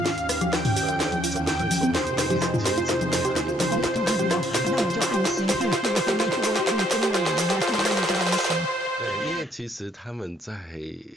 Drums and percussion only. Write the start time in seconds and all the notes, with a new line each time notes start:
0.06 snare, closed hi-hat, shaker
0.18 closed hi-hat, shaker
0.29 cross-stick, open hi-hat, shaker
0.41 closed hi-hat, high conga, shaker
0.53 cross-stick, snare, closed hi-hat, shaker
0.65 mid tom, open hi-hat, shaker
0.76 open hi-hat, shaker
0.89 closed hi-hat, shaker
1.00 snare, closed hi-hat, shaker
1.12 closed hi-hat, high conga, shaker
1.24 open hi-hat, shaker
1.36 closed hi-hat, shaker
1.47 snare, closed hi-hat, shaker
1.59 closed hi-hat, shaker
1.71 open hi-hat, high conga, shaker
1.83 closed hi-hat, shaker
1.95 snare, closed hi-hat, shaker
2.07 closed hi-hat, shaker
2.18 cross-stick, snare, open hi-hat, shaker
2.30 closed hi-hat, high conga, shaker
2.42 cross-stick, snare, closed hi-hat, shaker
2.54 mid tom, shaker
2.65 snare, open hi-hat, shaker
2.78 closed hi-hat, shaker
2.89 snare, closed hi-hat, shaker
3.01 closed hi-hat, high conga, shaker
3.13 snare, open hi-hat, shaker
3.25 closed hi-hat, shaker
3.36 snare, closed hi-hat, shaker
3.49 shaker
3.60 snare, open hi-hat, high conga, shaker
3.72 closed hi-hat, shaker
3.84 snare, closed hi-hat, shaker
3.96 closed hi-hat, shaker
4.07 cross-stick, snare, open hi-hat, shaker
4.19 closed hi-hat, high conga, shaker
4.31 cross-stick, snare, closed hi-hat, shaker
4.43 open hi-hat, shaker
4.54 snare, open hi-hat, shaker
4.66 closed hi-hat, shaker
4.78 snare, closed hi-hat, shaker
4.90 closed hi-hat, high conga, shaker
5.02 snare, open hi-hat, shaker
5.14 closed hi-hat, shaker
5.25 snare, closed hi-hat, shaker
5.38 shaker
5.49 snare, open hi-hat, high conga, shaker
5.61 closed hi-hat, shaker
5.73 snare, closed hi-hat, shaker
5.85 snare, closed hi-hat, shaker
5.96 cross-stick, snare, open hi-hat, shaker
6.08 snare, closed hi-hat, high conga, shaker
6.20 cross-stick, snare, closed hi-hat, shaker
6.32 snare, mid tom, shaker
6.43 snare, open hi-hat, shaker
6.56 snare, closed hi-hat, shaker
6.67 snare, closed hi-hat, shaker
6.79 snare, closed hi-hat, high conga, shaker
6.91 snare, open hi-hat, shaker
7.03 snare, closed hi-hat, shaker
7.14 snare, closed hi-hat, shaker
7.26 snare, shaker
7.38 snare, open hi-hat, high conga, shaker
7.50 snare, closed hi-hat, shaker
7.62 snare, closed hi-hat, shaker
7.68 snare
7.74 snare, closed hi-hat, shaker
7.79 snare
7.85 cross-stick, snare, open hi-hat, shaker
7.91 snare
7.97 snare, closed hi-hat, high conga, shaker
8.03 snare
8.09 cross-stick, snare, closed hi-hat, shaker
8.15 snare
8.21 snare, mid tom, open hi-hat, shaker
8.27 snare
8.32 snare, open hi-hat, shaker
8.38 snare
8.44 snare, closed hi-hat, shaker
8.50 snare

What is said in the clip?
呃，怎么会说没有无力？一直其实一直都会很有无力哦，感都。很有， 那我就安心了。原来你我你跟我也一样，那就就安心了。对，因为其实他们在